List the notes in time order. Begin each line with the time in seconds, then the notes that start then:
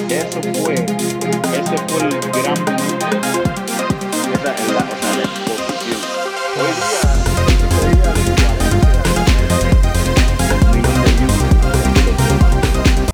Already playing: riser
0.09 C3 F3 G#3 C4 F4, open hi-hat
0.21 F4 C5 D#5, closed hi-hat
0.32 C3 F3 G#3 F4, closed hi-hat
0.43 C3 F3 G#3 F4, closed hi-hat
0.54 C3 F3 G#3 C4 F4 G#4 C5, open hi-hat
0.65 C3 F3 G#3 F4, cross-stick, closed hi-hat
0.77 F3 F4, closed hi-hat
0.88 C3 F3 G#3 F4 G#4 F5, closed hi-hat
0.99 C3 F3 G#3 C4 F4, open hi-hat
1.10 F4, closed hi-hat
1.21 C3 F3 G#3 F4 G#4 F5, closed hi-hat
1.33 G#3 F4, closed hi-hat
1.44 C3 F3 G#3 C4 F4 D#5 G5, cross-stick, open hi-hat
1.55 F4, closed hi-hat
1.66 C3 F3 G#3 D#4 D#5 G5, closed hi-hat
1.77 G#3 C5, closed hi-hat
1.88 C3 F3 G#3 C4 D#4 C5, open hi-hat
2.00 F4 G#4 F5, closed hi-hat
2.11 C3 F3 G#3 D#4 F4 C5, closed hi-hat
2.22 C3 F3 G#3 D#4 C5, closed hi-hat
2.33 C3 F3 G#3 C4 D#4 C5 D#5, open hi-hat
2.44 C3 F3 G#3 D#4 F4 C5, closed hi-hat
2.56 F3 C5, closed hi-hat
2.67 C3 F3 G#3 D#4 D#5 G5, cross-stick, closed hi-hat
2.78 C3 F3 G#3 C4 D#4 C5, open hi-hat
2.89 F4 C5, closed hi-hat
3.00 C3 F3 G#3 D#4 F4 D#5 G5, closed hi-hat
3.12 G#3 C5, cross-stick, closed hi-hat
3.23 C3 F3 G#3 C4 D#4 F5 G#5, open hi-hat
3.34 F4 C5, closed hi-hat
3.45 C3 F3 G3 A#3 F4 C5 F5, kick, closed hi-hat
3.56 G3 G4, closed hi-hat
3.67 C3 G3 A#3 F4 G4, open hi-hat
3.79 C4 C5 D#5, closed hi-hat
3.90 C3 G3 A#3 C4 F4 G4, kick, closed hi-hat
4.01 C3 G3 A#3 F4 G4, closed hi-hat
4.12 C3 G3 A#3 D#4 F4 C5, open hi-hat
4.24 C3 G3 A#3 C4 F4 G4, closed hi-hat
4.35 F3 C5 F5, kick, closed hi-hat
4.46 C3 G3 A#3 F4 G4, closed hi-hat
4.57 C3 G3 A#3 F4 G4, open hi-hat
4.68 C4 C5 D#5, closed hi-hat
4.80 C3 G3 A#3 C4 F4 G4, kick, closed hi-hat
4.91 G3 G4, closed hi-hat
5.02 C3 G3 A#3 D#4 F4 C5, open hi-hat
5.13 C4 G4, closed hi-hat
5.24 C3 F3 G3 A#3 F4 C5 F5, kick, closed hi-hat
5.36 G3 G4, closed hi-hat
5.47 C3 G3 A#3 F4 G4, kick, open hi-hat
5.58 C4 C5 D#5, closed hi-hat
5.69 C3 F3 G3 A#3 F4 C5 F5, kick, closed hi-hat
5.80 C3 G3 A#3 F4 G4, closed hi-hat
5.92 C3 G3 A#3 F4 G4, kick, open hi-hat
6.03 C3 G3 A#3 C4 F4 C5 D#5, closed hi-hat
6.14 C5 F5, reverse cymbal
6.25 G4
6.36 C5 F5
6.48 G4
6.59 C5 F5
6.70 G4
6.81 C5 F5
6.92 G4
7.03 C3 F3 G#3 F4 G#4 F5, kick, closed hi-hat, crash, impact
7.15 F1 F4, closed hi-hat
7.26 F1 C3 F3 G#3 F4, cross-stick, open hi-hat
7.37 F1 C5 D#5, closed hi-hat
7.48 C3 F3 G#3 F4, kick, snare, closed hi-hat
7.59 F1 C3 F3 G#3 F4, closed hi-hat
7.71 F2 C3 F3 G#3 F4 G#4 C5, open hi-hat
7.82 F1 C3 F3 G#3 F4, closed hi-hat
7.93 F4, kick, closed hi-hat
8.04 F1 C3 F3 G#3 F4 G#4 F5, closed hi-hat
8.15 F1 C3 F3 G#3 F4, cross-stick, open hi-hat
8.26 F1 F4, closed hi-hat
8.38 C3 F3 G#3 F4 G#4 F5, kick, snare, closed hi-hat
8.49 F1 F4, closed hi-hat
8.60 F1 C3 F3 G#3 F4 D#5 G5, open hi-hat
8.71 G1 F4, closed hi-hat
8.83 C3 F3 G#3 F4 D#5 G5, kick, closed hi-hat
8.94 F1 C5, closed hi-hat
9.05 F1 C3 F3 G#3 F4 C5, cross-stick, snare, open hi-hat
9.16 F1 G#4 F5, closed hi-hat
9.27 C3 F3 G#3 F4 C5, kick, snare, closed hi-hat
9.39 F1 C3 F3 G#3 F4 C5, closed hi-hat
9.50 F2 C3 F3 G#3 F4 C5 D#5, open hi-hat
9.61 F1 C3 F3 G#3 F4 C5, closed hi-hat
9.72 C5, kick, closed hi-hat
9.83 F1 C3 F3 G#3 F4 D#5 G5, closed hi-hat
9.94 F1 C3 F3 G#3 F4 C5, open hi-hat
10.06 F1 C5, closed hi-hat
10.17 C3 F3 G#3 F4 D#5 G5, kick, snare, closed hi-hat
10.28 F1 C5, closed hi-hat
10.39 F1 C3 F3 G#3 F4 F5 G#5, open hi-hat
10.50 G1 C5, cross-stick, closed hi-hat
10.62 C3 G3 A#3 F4 C5 F5, kick, closed hi-hat
10.73 C2 G4, closed hi-hat
10.84 C2 C3 G3 A#3 F4 G4, cross-stick, open hi-hat
10.95 C2 C5 D#5, closed hi-hat
11.06 C3 G3 A#3 F4 G4, kick, snare, closed hi-hat
11.18 C2 C3 G3 A#3 F4 G4, closed hi-hat
11.29 G1 C3 G3 A#3 D#4 F4 C5, open hi-hat
11.40 C2 C3 G3 A#3 F4 G4, closed hi-hat
11.51 G4, kick, closed hi-hat
11.62 C2 C3 G3 A#3 F4 C5 F5, closed hi-hat
11.74 C2 C3 G3 A#3 F4 G4, cross-stick, open hi-hat
11.85 C2 G4, closed hi-hat
11.96 C3 G3 A#3 F4 C5 F5, kick, snare, closed hi-hat
12.07 C2 G4, closed hi-hat
12.18 C2 C3 G3 A#3 F4 A#4 G5, open hi-hat
12.30 C#2 G4, closed hi-hat
12.41 C3 G3 A#3 F4 C5 F5, kick, closed hi-hat
12.52 C2 G4, closed hi-hat
12.63 C3 G3 A#3 F4 G4, kick, cross-stick, snare, open hi-hat
12.74 C2 C5 D#5, closed hi-hat
12.86 C3 G3 A#3 F4 G4, kick, snare, closed hi-hat
12.97 C2 C3 G3 A#3 F4 G4, closed hi-hat
13.08 G3 A#3